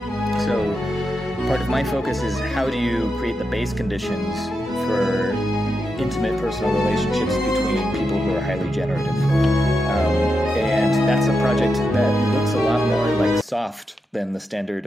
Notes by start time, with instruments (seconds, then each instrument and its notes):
0.08 double bass section G#1, french horn section G#3, viola section G#3, violin section G#4 G#5, clarinet G#4, cello section B4, flute section G#5
0.56 double bass section E1, french horn section E3, viola section E3, clarinet E4, violin section E4 E5, flute section E5
0.71 double bass section F#1, french horn section F#3, viola section F#3, clarinet F#4, cello section A4, violin section F#5, flute section F#5
0.75 violin section F#4
1.36 double bass section B1, french horn section F#3, viola section B3 D#4, clarinet F#4, cello section F#4, violin section F#4 F#5, flute section F#5
1.68 french horn section A3, viola section B3 D#4, clarinet A4, violin section A4 A5, flute section A5
1.84 french horn section G#3, clarinet G#4, flute section G#5, violin section G#5
1.89 violin section G#4
2.01 double bass section C#2, french horn section A3, viola section A3 E4, cello section E4, clarinet A4, violin section A5, flute section A5
2.05 violin section A4
2.17 french horn section B3, clarinet B4, violin section B4 B5, flute section B5
2.33 viola section A3 E4, french horn section D#4, clarinet D#5, violin section D#5 D#6, flute section D#6
2.49 french horn section C#4, clarinet C#5, violin section C#5 C#6, flute section C#6
2.67 double bass section B1, viola section G#3 E4, french horn section B3, cello section G#4, clarinet B4, violin section B4 B5, flute section B5
3.01 viola section G#3 E4
3.34 double bass section B1, viola section F#3
3.69 viola section A3
4.01 double bass section E1, french horn section G#3, viola section G#3 E4, cello section E4, clarinet G#4, violin section G#4 G#5, flute section G#5
4.35 viola section G#3 E4
4.51 french horn section A3, clarinet A4, violin section A4 A5, flute section A5
4.65 double bass section E1, viola section G#3 E4, french horn section B3, clarinet B4, violin section B4 B5, flute section B5
4.99 viola section G#3 E4
5.31 double bass section G#1, french horn section G#3, viola section B3 D#4, cello section D#4, violin section G#4 G#5, clarinet G#4, flute section G#5
5.65 viola section B3 D#4
5.80 french horn section E3, clarinet E4, violin section E4 E5, flute section E5
5.97 double bass section A1, french horn section F#3, viola section F#3 C#4, cello section F#4, clarinet F#4, violin section F#4 F#5, flute section F#5
6.30 viola section F#3 C#4
6.44 french horn section G#3, clarinet G#4, violin section G#4 G#5, flute section G#5
6.61 double bass section F#1, viola section F#3 D#4, french horn section A3, clarinet A4, violin section A4 A5, flute section A5
6.95 viola section F#3 D#4
7.10 french horn section B3, clarinet B4, violin section B4 B5, flute section B5
7.24 double bass section G#1, viola section F#3 D#4, french horn section C4, clarinet C5, violin section C5 C6, flute section C6
7.60 viola section F#3 D#4
7.75 french horn section G#3, clarinet G#4, violin section G#4 G#5, flute section G#5
7.91 double bass section C#2, timpani C#3, french horn section E3, viola section E3 C#4, violin section E4 E5, clarinet E4, cello section G#4, flute section E5
8.01 timpani C#3
8.08 timpani C#3
8.16 timpani C#3
8.24 timpani C#3, viola section E3 C#4
8.32 timpani C#3
8.40 timpani C#3
8.47 timpani C#3
8.55 timpani C#3
8.60 double bass section C#2, timpani C#3, viola section E3 C#4
8.71 timpani C#3
8.80 timpani C#3
8.87 timpani C#3
8.95 timpani C#3, viola section E3 C#4, violin section G#4 G#5, clarinet G#4
9.04 timpani C#3
9.12 timpani C#3
9.20 timpani C#3
9.29 double bass section C#2, cello section C#2, bassoon E3, viola section G#3 E4, french horn section E4, clarinet C#5, violin section C#5 C#6, flute section G#5
9.64 french horn section F#4
9.95 double bass section D#2, cello section D#2, bassoon F#3, viola section C4 D#4, french horn section G#4, clarinet C5, violin section C5 C6
10.45 violin section D#5 D#6, clarinet D#5
10.61 double bass section C#2, cello section C#2, bassoon E3, viola section C#4 E4, french horn section E4, violin section E5 E6, clarinet E5
10.94 clarinet D#5, violin section D#5 D#6
11.27 viola section G#3 E4, french horn section G#4, clarinet C#5, violin section C#5 C#6
11.60 clarinet E4, violin section E4 E5
11.75 clarinet F#4, violin section F#4 F#5
11.91 double bass section G#1, cello section G#2, bassoon D#3, viola section B3 D#4, clarinet G#4, violin section G#4 G#5, french horn section B4, flute section B5
12.25 viola section C#4, french horn section D#4
12.56 double bass section A#1, cello section A#2, viola section D#4 G4, clarinet G4, violin section G4 G5, flute section C#6
12.73 clarinet G#4, violin section G#4 G#5
12.89 clarinet B4, violin section B4 B5
13.05 clarinet A#4, violin section A#4 A#5
13.20 double bass section G#1, cello section G#2, viola section G#4, violin section B4 B5, clarinet B4, flute section B5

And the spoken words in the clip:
so part of my focus is how do you create the base conditions for intimate personal relationships between people who are highly generative. Um, and that's a project that looks a lot more like soft than the standard